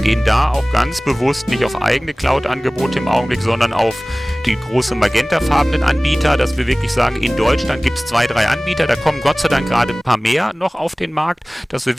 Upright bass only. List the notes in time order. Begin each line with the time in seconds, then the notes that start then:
Already playing: B1
0.93 muted upright bass stroke
1.11 A1
2.04 muted upright bass stroke
2.22 D2
3.33 G1
4.08 C#2
4.27 D2
4.46 B1
5.20 C#2
5.39 B1
5.58 C2
6.70 G1
7.45 C2
7.63 C#2
7.81 D2
8.94 A1
9.87 muted upright bass stroke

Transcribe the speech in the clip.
gehen da auch ganz bewusst nicht auf eigene Cloud-Angebote im Augenblick, sondern auf die große magentafarbenen Anbieter, dass wir wirklich sagen, in Deutschland gibt es zwei, drei Anbieter, da kommen Gott sei Dank gerade ein paar mehr noch auf den Markt, dass wir